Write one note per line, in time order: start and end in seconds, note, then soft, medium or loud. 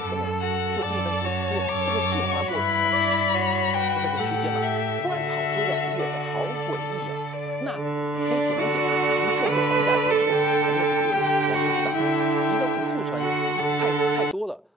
0.02 0.73 F#2 medium
0.02 0.44 A4 medium
0.02 0.84 A4 medium
0.41 0.83 F#4 soft
0.41 0.83 F#5 medium
0.82 1.60 F#2 medium
0.82 1.26 A4 medium
0.82 1.27 D5 medium
0.82 1.70 A5 medium
1.24 1.69 F#4 soft
1.24 2.51 C#5 medium
1.69 2.42 F#2 medium
1.69 2.13 A4 medium
1.69 2.32 D6 medium
2.12 2.52 F#4 soft
2.31 2.49 C#6 medium
2.50 4.18 G2 medium
2.50 3.36 E4 medium
2.50 2.94 B4 medium
2.50 3.75 B5 loud
2.93 3.35 D5 medium
3.33 4.21 F#4 medium
3.33 3.77 C#5 medium
3.74 4.21 B4 medium
3.74 4.19 G5 medium
4.17 5.08 A2 medium
4.17 5.09 G4 soft
4.17 5.10 A4 medium
4.17 4.64 F#5 medium
4.62 5.09 E5 medium
5.08 7.52 D3 medium
5.08 5.98 F#4 medium
5.08 7.31 A4 soft
5.08 6.00 E5 medium
5.99 6.45 F#4 soft
5.99 7.33 D5 medium
6.44 7.35 A4 soft
7.33 7.77 D5 soft
7.77 8.50 D3 medium
8.17 8.60 D4 medium
8.17 9.02 D5 medium
8.17 8.62 D5 medium
8.58 9.38 D3 medium
8.58 9.49 F#4 medium
8.58 9.50 F#5 medium
9.04 9.89 D5 medium
9.48 10.22 D3 medium
9.48 10.12 B4 loud
9.48 10.12 B5 medium
9.91 10.31 D5 medium
10.10 11.14 A4 medium
10.10 11.15 A5 medium
10.32 11.04 D3 medium
10.32 10.72 G5 medium
10.73 11.54 G5 medium
11.12 11.87 D3 medium
11.12 11.55 G4 medium
11.12 11.55 G5 medium
11.53 11.95 F#4 medium
11.53 11.95 F#5 medium
11.53 12.36 G5 medium
11.95 12.70 D3 medium
11.95 12.77 E4 medium
11.95 12.77 E5 medium
12.38 12.78 G5 medium
12.79 13.50 D3 medium
13.17 13.60 F#4 medium
13.17 13.59 F#5 medium
13.17 13.95 F#5 medium
13.58 14.28 D3 medium
13.58 14.31 A4 medium
13.58 14.31 A5 medium
13.97 14.31 F#5 medium